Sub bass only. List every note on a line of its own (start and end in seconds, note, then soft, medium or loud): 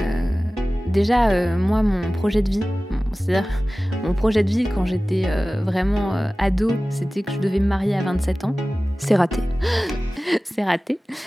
0.00 0.30 E1 loud
0.28 0.47 E2 loud
0.57 0.76 E1 loud
0.86 1.05 E2 loud
1.15 1.34 E1 loud
1.45 1.75 E2 medium
1.74 1.93 E1 loud
2.03 2.22 E2 loud
2.32 2.51 F#1 loud
2.61 2.80 F#2 loud
2.90 3.09 F#1 medium
3.19 3.38 F#2 medium
3.49 3.68 F#1 loud
3.78 3.97 F#2 medium
4.07 4.26 F#1 loud
4.36 4.55 F#2 medium
4.65 4.84 G#1 loud
4.94 5.25 G#2 loud
5.23 5.42 G#1 loud
5.52 5.71 G#2 loud
5.82 6.01 G#1 loud
6.11 6.30 G#2 loud
6.40 6.59 G#1 loud
6.69 7.07 C#3 loud
7.28 7.46 C#3 loud
7.57 7.75 C#2 loud
7.86 8.05 C#3 loud
8.15 8.34 C#2 loud
8.44 8.74 C#3 loud
8.73 8.92 C#2 loud
9.02 9.21 C#3 loud
9.31 9.62 E1 loud
9.60 9.79 E2 loud
9.89 10.08 E1 loud